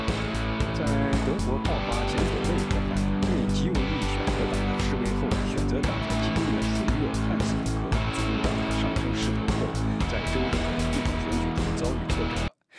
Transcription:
Already playing: A2 E3 A3 C#4 E4
0.08 A1, kick, snare, closed hi-hat
0.34 A1, closed hi-hat
0.60 A1, kick, closed hi-hat
0.86 A1, closed hi-hat
1.12 A1, kick, snare, closed hi-hat
1.38 F#1, closed hi-hat
1.65 G1 G2 D3 G3 B3 D4 G4, kick, closed hi-hat
1.91 G1, closed hi-hat
2.17 G1, kick, snare, closed hi-hat
2.44 G1, closed hi-hat
2.58 closed hi-hat
2.70 G1, kick, closed hi-hat
2.95 G1, closed hi-hat
3.22 G1, kick, snare, closed hi-hat
3.48 G1, closed hi-hat
3.74 G1 G2 D3 G3 B3 D4 G4, kick, closed hi-hat
4.02 G1, closed hi-hat
4.27 G1, kick, snare, closed hi-hat
4.53 G1, closed hi-hat
4.79 G1, kick, closed hi-hat
5.05 G1, closed hi-hat
5.31 G1, kick, snare, closed hi-hat
5.57 G1, closed hi-hat
5.83 A1 A2 E3 A3 C#4 E4, kick, closed hi-hat
6.10 A1, closed hi-hat
6.36 A1, kick, snare, closed hi-hat
6.62 A1, closed hi-hat
6.75 closed hi-hat
6.87 A1, kick, closed hi-hat
7.13 A1, closed hi-hat
7.40 A1, kick, snare, closed hi-hat
7.66 A1, closed hi-hat
7.91 A1 A2 E3 A3 C#4 E4, kick, closed hi-hat
8.18 A1, closed hi-hat
8.43 A1, kick, snare, closed hi-hat
8.69 A1, closed hi-hat
8.96 A1, kick, closed hi-hat
9.22 A1, closed hi-hat
9.48 A1, kick, snare, closed hi-hat
9.74 A1, closed hi-hat
10.00 E1 E2 B2 E3 G#3 B3 E4, kick, closed hi-hat
10.26 E1, closed hi-hat
10.52 E1, kick, snare, closed hi-hat
10.78 E1, closed hi-hat
10.93 closed hi-hat
11.05 E1, kick, closed hi-hat
11.30 E1, closed hi-hat
11.57 E1, kick, snare, closed hi-hat
11.83 E1, closed hi-hat
12.09 E1 E2 B2 E3 G#3 B3 E4, kick, closed hi-hat
12.35 E1, closed hi-hat

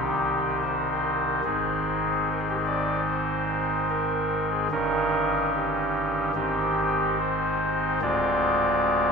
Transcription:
Already playing: C2 C3 D#3 C4 D#4 G4
0.62 C5
1.44 G#1 G#2 D#3 C4 D#4 G#4
2.31 A#4
2.40 G#4
2.49 G4
2.58 G#4
2.66 D5
3.08 C5
3.89 A#4
4.50 G#4
4.71 G1 G2 D#3 C#4 D#4 A#4
5.53 G4
6.34 G#1 G#2 D#3 C4 D#4 G4
7.20 C5
8.01 D1 D2 G#3 C4 F4 D5

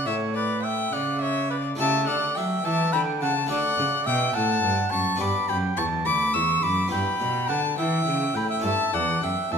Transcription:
Already playing: F#4 A4
0.06 A2 C#5 E5
0.35 B4 D5
0.63 E5 G5
0.93 C#3 D5 F#5
1.21 C#5 E5
1.50 B4 D5
1.75 C#3 A3 E4 G4 E5 A5
1.79 C#3
2.07 D3 D5 F#5
2.35 F#3 E5 G5
2.65 E3 E5 A5
2.93 D3 G5 B5
3.21 C#3 F#5 A5
3.47 D3 A3 D4 F#4 D5 F#5
3.51 D3
3.78 C#3
4.06 B2 E5 G5
4.35 A2 F#5 A5
4.63 G2
4.91 F#2 A5 C#6
5.16 B3 D4 G4
5.20 G2 B5 D6
5.49 F#2 G5 B5
5.77 E2 A5 C#6
6.05 D2 B5 D6
6.34 E2 C#6 E6
6.63 F#2 B5 D6
6.88 B3 E4 G4 G5 B5
6.92 G2
7.20 B2
7.48 D3 F#5 A5
7.78 E3 E5 G5
8.06 C#3
8.34 A2 G5 B5
8.50 E5 G5
8.60 C#4 E4 A4
8.64 G2 E5 A5
8.93 E2 D5 F#5
9.22 F#2 E5 G5
9.51 E2 E5 A5

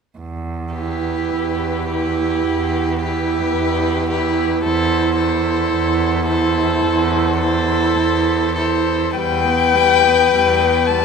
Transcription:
0.19 E2
0.75 E4 G4 B4
1.34 E2
1.90 E4 G4 B4
2.46 E2
3.01 E4 G4 B4
3.55 E2
4.09 E4 G4 B4
4.64 E2 E4 A4 C5
5.17 E4 A4 C5
5.72 E2
6.27 E4 A4 C5
6.84 E2
7.39 E4 A4 C5
7.97 E2
8.55 E4 A4 C5
9.16 E2 G3 B4 G5
9.45 B3
9.73 G3
10.04 B3
10.31 E2 G3
10.62 B3
10.86 G3 A5

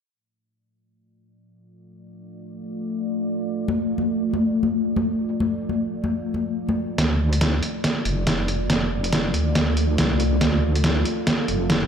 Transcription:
0.13 A3 F4 D5
3.68 high conga
3.98 high conga
4.33 high conga
4.63 high conga
4.96 high conga
5.40 high conga
5.69 high conga
6.04 high conga
6.34 high conga
6.69 high conga
6.98 D2 A3 F4 D5, kick, snare, closed hi-hat
7.33 closed hi-hat
7.41 kick, snare, closed hi-hat
7.63 closed hi-hat
7.84 kick, snare, closed hi-hat
8.05 F1, closed hi-hat
8.27 kick, snare, closed hi-hat
8.48 closed hi-hat
8.70 kick, snare, closed hi-hat
9.04 closed hi-hat
9.13 kick, snare, closed hi-hat
9.34 D2, closed hi-hat
9.55 kick, snare, closed hi-hat
9.77 closed hi-hat
9.98 C2, kick, snare, closed hi-hat
10.20 closed hi-hat
10.41 D2 A4, kick, snare, closed hi-hat
10.75 closed hi-hat
10.84 kick, snare, closed hi-hat
11.05 closed hi-hat
11.27 kick, snare, closed hi-hat
11.48 F1, closed hi-hat
11.70 kick, snare, closed hi-hat

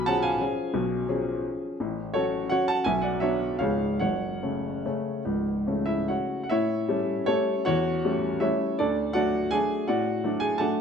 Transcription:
Already playing: B1 B2 G#5 B5
0.06 F3 C#4 G#4 F#5 A5
0.22 F5 G#5
0.41 F3 C#4 G#4
0.74 B1 B2
1.08 F3 C#4 G#4
1.80 A1 A2
2.14 F#3 C#4 F#4 A4 C#5
2.49 F#3 C#4 F#4 C#5 F#5
2.68 F#5 A5
2.84 B1 B2 E5 G#5
3.02 D5 F#5
3.20 F#3 B3 D4 C#5 E5
3.59 C#1 C#2 C#3 G#3 C#4 C#5 F5
3.99 F#1 F#2 C#5 F#5
4.43 C#3 A3 C#4
4.85 C#3 A3 C#4
5.25 C#1 C#2
5.67 C#3 A3 C#4
5.86 E4 E5
6.08 F#4 C#5 F#5
6.43 F#5
6.49 A2 E4 C#5 E5
6.89 G3 A3 C#4
7.26 G3 A3 C#4 A4 C#5
7.65 E2 F#4 C#5 F#5
8.05 G3 A3 C#4
8.40 G3 A3 C#4 E4 C#5 E5
8.79 D2 D4 A4 D5
9.13 F#3 A3 D4 F#4 D5 F#5
9.51 F#3 A3 D4 G#4 G#5
9.88 A2 F#4 D5 F#5
10.24 F#3 A3 D4
10.40 G#4 G#5
10.58 F#3 A3 D4 A4 F#5 A5

